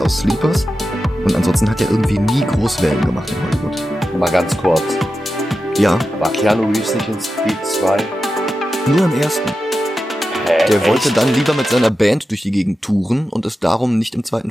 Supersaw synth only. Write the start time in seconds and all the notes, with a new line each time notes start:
0.05 G2 D3 B3 A4
2.04 D2 E4 F#4
4.02 E2 B2 D4 G4
6.00 C2 C3 E4
7.99 G2 D3 B3 A4
9.97 D2 E4 F#4